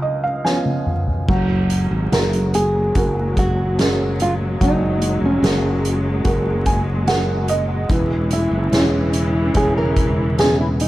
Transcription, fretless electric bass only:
1.28 F#1
1.91 G#1
2.12 F#1
2.95 F#1
4.61 F#1
5.22 F1
5.43 F#1
6.25 F#1
7.89 E1
8.51 F#1
8.72 E1
9.55 E1

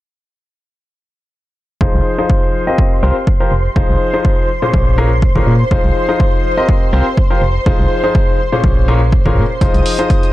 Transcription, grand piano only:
1.81 F3 D#4 F4 G#4 C5
2.18 F3 D#4 F4 G#4 C5
2.67 C4 F4 G4 A#4 D#5
3.03 C4 F4 G4 A#4 C5
3.40 F3 F4 G4 A#4 C5
3.76 F3 D#4 F4 G#4 C5
4.13 F3 D#4 F4 G#4 C5
4.62 A#2 C#4 F4 G#4 C5
4.98 A#2 C#4 F4 G#4 A#4
5.35 A#2 C#4 F4 G#4 A#4
5.71 F3 D#4 F4 G#4 C5
6.09 F3 D#4 F4 G#4 C5
6.57 C4 F4 G4 A#4 D#5
6.93 C4 F4 G4 A#4 C5
7.30 F3 F4 G4 A#4 C5
7.66 F3 D#4 F4 G#4 C5
8.04 F3 D#4 F4 G#4 C5
8.52 A#2 C#4 F4 G#4 C5
8.88 A#2 C#4 F4 G#4 A#4
9.26 A#2 C#4 F4 G#4 A#4
9.61 F3 D#4 F4 G#4 C5
9.99 F3 D#4 F4 G#4 C5

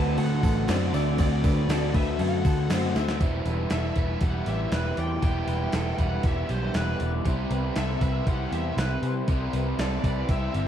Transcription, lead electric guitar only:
Already playing: A5
0.18 F#5
0.69 D5
0.94 D5
1.20 D5
1.96 E5
2.21 F#5
3.72 E5
4.23 F#5
4.48 E5
4.74 B4
4.99 G5
5.24 G5
6.01 F#5
6.26 E5
6.50 C5
6.77 B4
7.78 E5
8.03 E5
8.28 F#5
8.52 E5
8.78 B4
9.80 D5
10.05 D5
10.31 E5

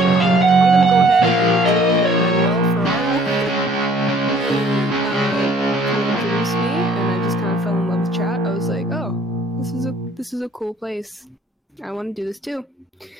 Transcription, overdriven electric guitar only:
Already playing: F#2 C#3 F#3
1.22 A#2 F3 A#3
2.85 C#3 G#3 C#4
3.26 C#3 G#3 C#4
3.47 C#3 G#3 C#4
3.67 C#3 G#3 C#4
4.08 C#3 G#3 C#4
4.29 C#3 G#3 C#4
4.50 C#3 G#3 C#4
4.91 C#3 G#3 C#4
5.12 C#3 G#3 C#4
5.32 C#3 G#3 C#4
5.73 C#3 G#3 C#4
5.93 C#3 G#3 C#4
6.13 A#2 F3
6.17 A#3

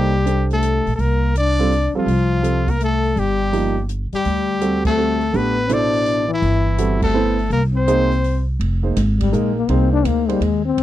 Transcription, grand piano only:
Already playing: A#3 D#4 A4 C5
0.26 D4 G4 A4 C5
1.59 G3 C4 F4 A4
1.95 G3 C4 F4 A4
2.42 G3 C4 F4 A4
3.53 F3 A#3 D#4 G4
4.61 G3 C4 F#4 A4
4.97 G3 C4 F#4 A4
5.34 A3 D4 G4 B4
5.69 B2 E4 A4 C5
6.78 G3 C4 F#4 A4
7.14 B3 E4 A4 C5
7.87 A#3 D#4 G#4 C5
8.83 A#3 D#4 G#4 C5
9.32 A#3 D#4 G#4 A#4
9.69 A#3 D#4 G#4 C5
10.29 A#3 D#4 G#4 C5

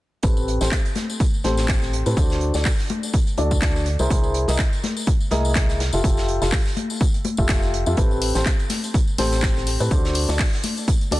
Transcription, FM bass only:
0.23 A1
0.61 A1
1.44 A1
2.06 A2
2.17 D2
2.55 D2
3.38 D2
4.00 C2
4.10 C2
4.48 C2
5.31 C2
5.93 F1
6.42 F1
7.38 F1
7.87 F2
7.97 A1
8.35 A1
9.19 A1
9.80 A2
9.91 D2
10.29 D2
11.12 D2

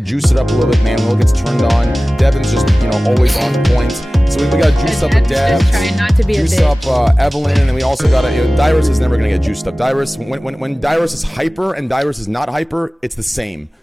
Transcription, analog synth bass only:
0.24 C#2
0.37 G#1
0.61 C#2
0.97 G#2
1.34 F2
1.46 C#3
1.59 C#2
1.83 C#2
2.19 C#2
2.32 G#1
2.56 C#2
2.92 G#2
3.30 C#2
3.41 C#3
3.78 G#1
4.14 F#2
4.27 C#2
4.52 F#2
4.87 C#2
5.25 A#2
5.36 F#1
5.49 F#2
5.73 F#2
6.09 F#2
6.22 C#2
6.47 F#2
6.83 C#2
7.20 F#2
7.44 F#2
7.80 C#2
8.05 C#2

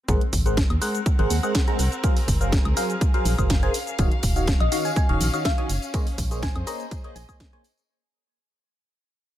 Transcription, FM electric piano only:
0.08 G#3 G#4 A#4 C5 F#5
0.46 G#3 G#4 A#4 C5 F#5
0.81 G#3 G#4 A#4 C5 F#5
1.19 G#3 G#4 A#4 C5 F#5
1.43 G#3 G#4 A#4 C5 F#5
1.68 G#3 G#4 A#4 C5 A#5
2.03 F#3 G#4 A#4 C5 F5
2.41 F#3 G#4 A#4 C5 F5
2.77 F#3 G#4 A#4 C5 F5
3.14 F#3 G#4 A#4 C5 F5
3.38 F#3 G#4 A#4 C5 F5
3.63 G#4 A#4 C5 G#5
3.99 D#3 F#4 C#5 D#5 F5
4.36 D#3 F#4 C#5 D#5 F5
4.72 D#3 F#4 C#5 D#5 F5
5.09 D#3 F#4 C#5 D#5 F5
5.34 D#3 F#4 C#5 D#5 F5
5.58 D#3 F#4 C#5 D#5 G#5
5.94 A#3 G#4 C5 C#5 D#5
6.31 A#3 G#4 C5 C#5 D#5
6.67 A#3 G#4 C5 C#5 D#5
7.04 A#3 G#4 C5 C#5 D#5
7.29 A#3 G#4 C5 C#5 D#5
7.53 A#3 G#4 C5 C#5 G#5

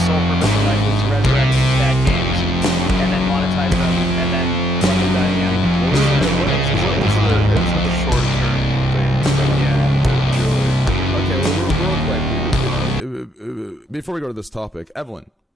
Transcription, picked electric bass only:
Already playing: F1
0.43 G#1
1.25 C2
2.08 F1
2.89 F#1
3.71 F1
4.83 F#1
5.64 F1
5.93 C#2
6.19 F1
6.47 C#2
6.75 F1
7.03 G#1
7.58 F1
8.12 C1
9.23 C#1
10.05 C1
10.87 F#1
11.70 D#1
12.52 C1

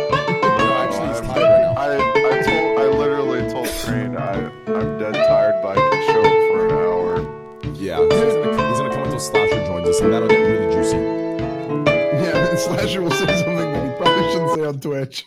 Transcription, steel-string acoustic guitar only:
Already playing: A3 F#4 A4
0.12 D3
0.42 F#4
0.59 A2 E4
0.89 C#4
1.05 A2
1.35 E4
1.51 A2
1.99 A2
2.30 E4
2.46 A2 E4
2.77 C#4
2.93 A2
3.24 E4
3.41 A2
3.87 B2
4.18 C#3
4.35 D3 F#4
4.67 A3
4.82 D3
5.12 F#4
5.28 D3
5.76 D3
6.07 F#4
6.23 D3 F#4
6.53 A3
6.69 D3
7.00 F#4
7.16 D3
7.65 D3
7.97 A4
8.12 D3 F#4
8.43 A3
8.60 D3
8.90 F#4
9.07 D3
9.53 D3
9.84 A4
10.00 A2 E3 A3 E4 A4
10.30 A3
10.48 A2
10.77 E4
10.94 A2
11.41 C#3
11.69 D3
11.88 E3 E4 G#4
12.18 E4
12.35 E3
12.65 G#4
12.82 E3
13.28 E3
13.58 G#4
13.75 E3 G#4
14.06 E4
14.22 E3

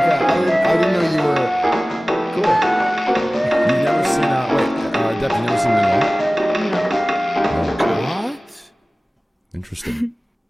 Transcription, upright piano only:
0.20 C4 C#4 D#4 G#4
0.65 A#3 F4 A4
1.18 A#3 F4 A4
1.63 A#3 E4 G#4
2.08 A3 B3 E4 G4
2.62 A3 B3 E4 G4
3.07 A#3 C4 F#4
3.51 A#3 C#4 F4
4.04 A#3 C#4 F4
4.49 A#3 C#4 E4
4.94 G#3 D#4 G4
5.48 G#3 D#4 G4
5.92 G#3 D#4 G4
6.37 G#3 D#4 G4
6.90 G#3 D#4 G4
7.35 G#3 D#4 G4
7.80 G#3 D#4 G4

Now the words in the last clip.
Okay, I didn't. I didn't know you were cool. You've never you seen go. uh wait, uh Depp, you've never seen Manuel? No. Oh, Good. What? interesting.